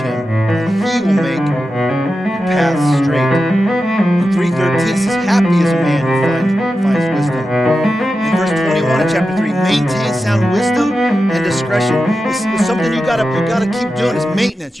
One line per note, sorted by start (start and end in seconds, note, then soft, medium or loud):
0.07 0.27 B2 soft
0.26 0.45 A2 medium
0.48 0.66 E3 medium
0.66 0.84 G3 soft
0.83 1.01 B3 medium
1.02 1.18 G3 medium
1.17 1.36 E3 medium
1.37 1.54 D3 medium
1.52 1.71 C3 soft
1.71 1.89 B2 medium
1.89 2.07 C#3 medium
2.08 2.25 F#3 medium
2.25 2.42 A3 medium
2.42 2.59 F#3 medium
2.58 2.77 E3 medium
2.75 2.94 D3 medium
2.92 3.12 C#3 medium
3.10 3.29 C3 medium
3.31 3.49 E3 medium
3.50 3.67 G3 medium
3.69 3.86 B3 medium
3.84 4.02 A3 medium
4.01 4.20 F3 medium
4.20 4.38 G3 medium
4.37 4.55 F3 medium
4.54 4.72 C3 medium
4.73 4.91 E3 medium
4.92 5.09 G3 medium
5.08 5.26 B3 medium
5.25 5.43 G3 medium
5.45 5.63 F3 medium
5.64 5.83 E3 medium
5.82 6.02 D3 medium
6.01 6.20 C3 medium
6.23 6.40 E3 medium
6.41 6.58 G3 medium
6.60 6.76 B3 medium
6.75 6.92 G3 medium
6.94 7.10 E3 medium
7.12 7.28 D3 medium
7.29 7.45 C3 medium
7.47 7.62 B2 medium
7.65 7.81 D#3 medium
7.84 7.99 A3 medium
8.02 8.16 C4 medium
8.16 8.32 A3 medium
8.32 8.49 F#3 medium
8.50 8.66 E3 medium
8.67 8.84 D#3 medium
8.83 9.00 C3 medium
9.01 9.18 E3 medium
9.20 9.36 F#3 medium
9.37 9.53 A3 medium
9.52 9.69 F#3 medium
9.70 9.87 D3 medium
9.88 10.05 C3 medium
10.04 10.22 B2 medium
10.22 10.39 A2 medium
10.42 10.58 F#3 medium
10.59 10.75 B3 medium
10.77 10.93 D4 medium
10.93 11.10 B3 medium
11.11 11.29 G3 medium
11.29 11.48 E3 medium
11.50 11.69 C3 medium
11.70 11.88 B2 medium
11.89 12.07 D#3 medium
12.08 12.26 A3 soft
12.25 12.43 C4 medium
12.42 12.60 A3 medium
12.61 12.79 F#3 soft
12.78 12.97 E3 soft
12.96 13.15 D#3 soft
13.15 13.34 C3 medium
13.34 13.53 E3 soft
13.53 13.72 G3 soft
13.73 13.92 B3 soft
13.92 14.11 B2 medium
14.13 14.33 D#3 soft
14.33 14.50 G3 soft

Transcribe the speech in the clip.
him, and he will make your paths straight. In 3:13 it says happy is a man who finds finds wisdom. In verse 21 of chapter 3, maintain sound wisdom and discretion. It's, it's something you got to you got to keep doing. It's maintenance.